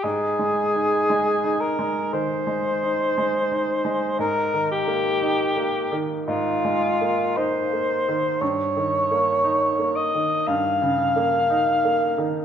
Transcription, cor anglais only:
\new Staff \with { instrumentName = "Cor anglais" } { \time 4/4 \key aes \major \tempo 4 = 58 aes'4. bes'8 c''2 | bes'8 g'4 r8 f'4 c''4 | des''4. ees''8 f''2 | }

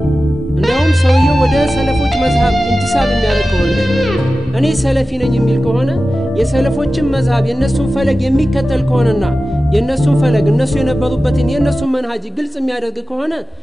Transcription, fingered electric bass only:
\new Staff \with { instrumentName = "Fingered electric bass" } { \clef bass \time 4/4 \key c \mixolydian \tempo 4 = 101 d,8 r16 d,16 r16 f,8. d,8 a,,8. c,16 r16 d,16 | g,,16 r16 g,16 r16 g,,8. f,,16 c,16 g,8. c16 r16 c16 r16 | c,8 r16 c8. c16 r16 g,8 r16 c,8 r16 c,16 r16 | c8 r16 c,8 r16 g,8 c,8. c8 r16 c,16 r16 |
d,8 r16 d8. d16 r16 a,,8 r16 d,8 r16 d,16 r16 | }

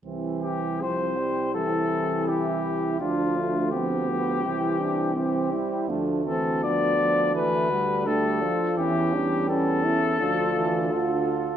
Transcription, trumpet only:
\new Staff \with { instrumentName = "Trumpet" } { \time 4/4 \key c \major \tempo 4 = 83 r8 g'8 c''4 a'4 g'4 | f'4 g'2. | r8 a'8 d''4 b'4 a'4 | g'4 a'2. | }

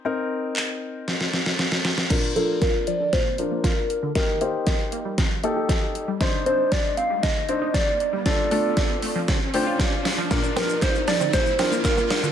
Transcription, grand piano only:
\new Staff \with { instrumentName = "Grand piano" } { \time 4/4 \key bes \major \tempo 4 = 117 << { r1 | r1 | r1 | r1 |
r2 r8 g''8 f''4 | r1 | } \\ { <c' ees' bes'>1 | <d' f' bes'>8 <d' f' bes'>4. r8 <d' f' bes'>4~ <d' f' bes'>16 r16 | <ees' g' bes'>8 <ees' g' c''>4. r8 <ees' g' a'>4~ <ees' g' a'>16 r16 | <d' ees' c''>8 <d' ees' c''>4. r8 <d' ees' c''>4~ <d' ees' c''>16 r16 |
<d' f' a'>8 <d' f' a'>4. r8 <d' f' c''>4~ <d' f' c''>16 r16 | <d' f' bes'>8 <d' f' bes'>4. r8 <d' f' bes'>4~ <d' f' bes'>16 r16 | } >> }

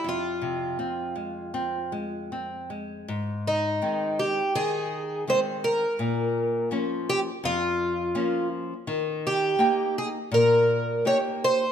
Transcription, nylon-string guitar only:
\new Staff \with { instrumentName = "Nylon-string guitar" } { \clef bass \time 4/4 \key f \minor \tempo 4 = 82 f,8 c8 c'8 aes8 c'8 aes8 c'8 aes8 | \key aes \major aes,4 <ees aes c'>4 ees4 <ees aes c'>4 | bes,4 <f bes des'>4 f,4 <f bes des'>4 | ees4 <bes ees' g''>4 bes,4 <bes ees' g'>4 | }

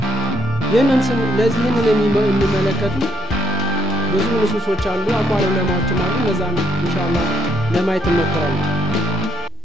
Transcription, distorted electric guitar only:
\new Staff \with { instrumentName = "Distorted electric guitar" } { \clef bass \time 4/4 \key d \minor \tempo 4 = 101 <c g c'>8 <d, a,>8 <d a d'>8 <c g c'>4 <a, e a>8 <d a d'>8 <c g c'>8 | <d, a, d>8 <d, a,>8 r8 <g, d g>4. <a, e a>8 r8 | r8 <d, a, d>8 <c g c'>4 <d, a, d>8 <d, a,>8 <g, d g>8 <f, c f>8 | <d, a, d>8 <d, a,>8 r8 <g, d g>4. <a, e a>8 r8 | }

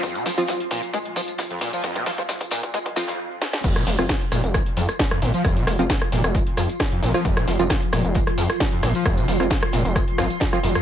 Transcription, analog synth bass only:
\new Staff \with { instrumentName = "Analog synth bass" } { \clef bass \time 4/4 \key f \minor \tempo 4 = 133 r1 | r1 | f,,8 f,,16 f,,16 r8 f,,16 f,,8 r16 f,16 r8. aes,,16 r16 | f,,8 f,,16 f,,16 r8 f,,16 f,,8 r16 f,16 r8. aes,,16 r16 |
f,,8 f,,16 f,,16 r8 f,,16 f,,8 r16 f,16 r8. aes,,16 r16 | f,,8 f,,16 f,,16 r8 f,,16 f,,8 r16 aes,,16 r8. f,,16 r16 | }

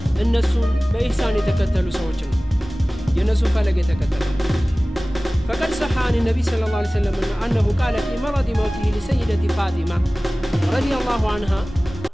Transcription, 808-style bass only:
\new Staff \with { instrumentName = "808-style bass" } { \clef bass \time 4/4 \key ees \lydian \tempo 4 = 159 c,2~ c,8 g,,4~ g,,16 ees,16~ | ees,8 g,,2.~ g,,8 | c,2~ c,8 g,,4~ g,,16 ees,16~ | ees,8 g,,2. g,,8 |
ees,2~ ees,8 ees,,4~ ees,,16 ges,16~ | ges,8 ees,,2.~ ees,,8 | ees,2~ ees,8 ees,,4~ ees,,16 ges,16~ | ges,8 ees,,2~ ees,,8 ges,4 | }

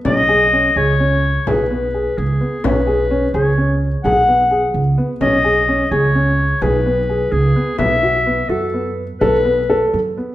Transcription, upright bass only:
\new Staff \with { instrumentName = "Upright bass" } { \clef bass \time 11/8 \key fis \dorian \tempo 4 = 128 b,,4. cis,4. b,,4. cis,8 r8 | b,,4. cis,4. b,,4. cis,8 r8 | b,,4. cis,4. b,,4. cis,8 r8 | b,,4. fis,4. b,,4. fis,8 r8 | }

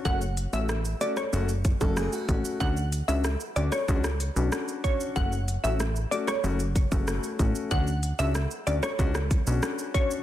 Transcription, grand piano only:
\new Staff \with { instrumentName = "Grand piano" } { \time 4/4 \key fis \minor \tempo 4 = 94 <a cis' fis'>16 r8 <a cis' fis'>16 r8 <a cis' fis'>16 r16 <a cis' fis'>16 r8 <a cis' fis'>8. <a cis' fis'>8 | <cis' d' fis'>16 r8 <cis' d' fis'>16 r8 <cis' d' fis'>16 r16 <cis' d' fis'>16 r8 <cis' d' fis'>8. <cis' d' fis'>8 | <a cis' fis'>16 r8 <a cis' fis'>16 r8 <a cis' fis'>16 r16 <a cis' fis'>16 r8 <a cis' fis'>8. <a cis' fis'>8 | <cis' d' fis'>16 r8 <cis' d' fis'>16 r8 <cis' d' fis'>16 r16 <cis' d' fis'>16 r8 <cis' d' fis'>8. <cis' d' fis'>8 | }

